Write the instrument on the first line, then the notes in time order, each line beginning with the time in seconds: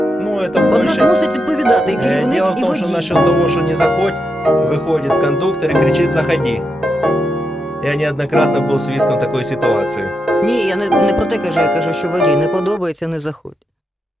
upright piano
Already playing: G#2 C3 F#3 A#3 D#4 F#4 A#4
0.56 G#2 F#3 A#3 C4 D#4 F#4 C5
1.00 F#4 C5 D#5
1.65 A#4 C5 F#5
1.85 F#3 G#3 A#3
3.10 D#2 C#3
3.15 G3 F4 G4 C#5
3.21 F4
3.80 A#4 C#5 F5
4.44 D#3 A#3 G4 A#4 D#5
5.10 F4 G4 C#5
5.69 D#2 C#3
5.75 G3 F4 G4 C5
5.80 F4
6.40 A#4
6.83 C5
7.03 D#3 A#3 F4 G4 C#5
8.33 A#2 D3 G#3 C4 G#4 D5 F5
8.99 G#4 C5 D#5
9.62 F4 G#4 C5
10.28 F4 G#4 C5
10.89 A#2 G#3 C4 G5
10.93 D4 C5 D5
11.56 G#4 D5 F5
12.20 F4 G#4 D5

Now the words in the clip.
ну это Однак больше... мусить відповідати і Э, керівник, Дело в і том, водій. что насчет того, что не заходь, выходит кондуктор и кричит «заходи». Я неоднократно был свидком такой ситуации. Ні, я не, не про те кажу, я кажу, що водій не подобається, не заходь.